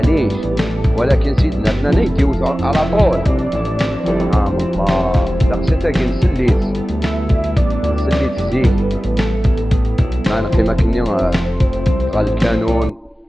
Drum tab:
HH |xxxxx-xxxxxxx-xx|xxxxx-xxxxxxx-xx|xxxxx-xxxxxxxxxx|xxxxx-xxxxxxx-xx|
SD |----o-------o---|----o-------o---|----o-o-----o---|----o-------o---|
BD |o-----o-o-o---o-|o-----o-o-------|o-----o-o-o---o-|o-----o-o-------|

HH |xxxxx-xxxxxxx-xx|xxxxx-xxxxxxx-xx|
SD |----o-------o---|----o-------o---|
BD |o-----o-o-o---o-|o-----o-o-------|